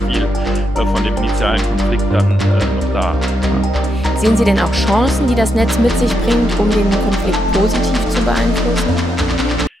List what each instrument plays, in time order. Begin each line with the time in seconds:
Already playing: sub bass G1, supersaw synth G3 D4 F4 A#4 F5, ambient pad G3 D4 F4 A#4, riser
0.14 sub bass G1, supersaw synth G3 D4 F4 A#4 D5, clap, closed hi-hat
0.35 kalimba G5, closed hi-hat
0.46 sub bass G1, supersaw synth G3 D4 F4 A#4 C5, clap
0.55 closed hi-hat
0.76 sub bass G1, supersaw synth G3 D4 F4 A#4 D5, kalimba A#5, closed hi-hat
0.87 kalimba A#5
0.96 sub bass G1, supersaw synth G3 D4 F4 A#4 D5, clap, closed hi-hat
1.17 sub bass G1, supersaw synth G3 D4 F4 A#4 C5, kalimba G5, closed hi-hat
1.28 clap
1.38 closed hi-hat
1.49 sub bass G1, supersaw synth G3 D4 F4 A#4 F5
1.58 clap, closed hi-hat
1.64 closed hi-hat
1.79 sub bass G1, supersaw synth G3 D4 F4 A#4 D5, clap, closed hi-hat
1.99 closed hi-hat
2.10 sub bass G2, supersaw synth G3 D4 F4 A#4 C5
2.20 closed hi-hat
2.31 kalimba D5
2.40 sub bass G2, supersaw synth G3 D4 F4 A#4 D5, clap, closed hi-hat
2.51 kalimba D5
2.61 sub bass C2, ambient pad C3 A#3 D#4, supersaw synth G3 C4 D#4 A#4 D#5, clap, closed hi-hat
2.81 sub bass C2, supersaw synth G3 C4 D#4 A#4 D5, closed hi-hat
3.02 closed hi-hat
3.13 sub bass C2, supersaw synth G3 C4 D#4 A#4 F5
3.22 clap, closed hi-hat
3.28 closed hi-hat
3.43 sub bass C2, supersaw synth G3 C4 D#4 A#4 D#5, clap, closed hi-hat
3.63 kalimba G5, closed hi-hat
3.75 sub bass C2, supersaw synth G3 C4 D#4 A#4 D5, clap
3.84 closed hi-hat
4.05 sub bass C2, supersaw synth G3 C4 D#4 A#4 D#5, kalimba A#5, clap, closed hi-hat
4.16 kalimba A#5
4.25 sub bass C2, supersaw synth G3 C4 D#4 A#4 D#5, kalimba D6, clap, closed hi-hat
4.46 sub bass C2, supersaw synth G3 C4 D#4 A#4 D5, kalimba A#5, closed hi-hat
4.57 clap
4.66 closed hi-hat
4.77 sub bass C2, supersaw synth G3 C4 D#4 A#4 F5
4.87 clap, closed hi-hat
4.92 closed hi-hat
5.07 sub bass C2, supersaw synth G3 C4 D#4 A#4 D#5, clap, closed hi-hat
5.28 sub bass C2, supersaw synth G3 C4 D#4 A#4 F5, closed hi-hat
5.48 closed hi-hat
5.59 sub bass C2, supersaw synth G3 C4 D#4 A#4 D5
5.69 clap, closed hi-hat
5.89 sub bass F1, supersaw synth F3 C4 D#4 A4 D#5, ambient pad F3 C4 A4, clap, closed hi-hat
6.10 sub bass F1, supersaw synth F3 C4 D#4 A4 D5, clap, closed hi-hat
6.31 clap, closed hi-hat
6.42 sub bass F1, supersaw synth F3 C4 D#4 A4 F5
6.51 clap, closed hi-hat
6.57 closed hi-hat
6.72 sub bass F1, supersaw synth F3 C4 D#4 A4 D#5, clap, closed hi-hat
6.92 sub bass F1, supersaw synth F3 C4 D#4 A4 D5, kalimba G5, clap, closed hi-hat
7.13 clap, closed hi-hat
7.24 sub bass F1, supersaw synth F3 C4 D#4 A4 F5
7.33 kalimba A5, clap, closed hi-hat
7.44 kalimba A5
7.54 sub bass F1, supersaw synth F3 C4 D#4 A4 D#5, clap, closed hi-hat
7.74 sub bass F1, supersaw synth F3 C4 D#4 A4 D5, kalimba G5, clap, closed hi-hat
7.95 clap, closed hi-hat
8.06 sub bass F1, supersaw synth F3 C4 D#4 A4 F5
8.16 clap, closed hi-hat
8.21 closed hi-hat
8.36 sub bass F1, supersaw synth F3 C4 D#4 A4 D#5, clap, closed hi-hat
8.57 sub bass F1, supersaw synth F3 C4 D#4 A4 D5, clap, closed hi-hat
8.77 clap, closed hi-hat
8.88 sub bass F2, supersaw synth F3 C4 D#4 A4 F5, kalimba D5
8.98 clap, closed hi-hat
9.09 kalimba D5
9.18 sub bass A#1, supersaw synth F3 C4 D4 A4 D5, ambient pad A#3 D4 G4, clap, closed hi-hat
9.29 clap
9.39 sub bass A#1, supersaw synth F3 C4 D4 A4 D5, clap, closed hi-hat
9.50 clap
9.59 sub bass A#1, supersaw synth F3 C4 D4 A4 D5, clap, closed hi-hat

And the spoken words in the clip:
viel äh, von dem initialen Konflikt dann äh, noch da. Ja. Sehen Sie denn auch Chancen, die das Netz mit sich bringt, um den Konflikt positiv zu beeinflussen?